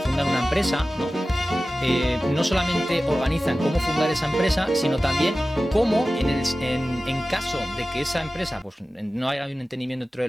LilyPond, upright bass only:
\new Staff \with { instrumentName = "Upright bass" } { \clef bass \time 7/8 \tempo 4 = 171 ges,4 des,4 ges,4. | f,4 c,4 f,4. | f,4 c,4 f,4. | ees,4 bes,,4 ees,4. |
f,4 c,4 f,4. | f,,2.~ f,,8~ | f,,2.~ f,,8 | }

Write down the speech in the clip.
fundan una empresa, ¿no? Eh, no solamente organizan cómo fundar esa empresa, sino también cómo, en, el, en, caso de que esa empresa pues, no haya un entendimiento entre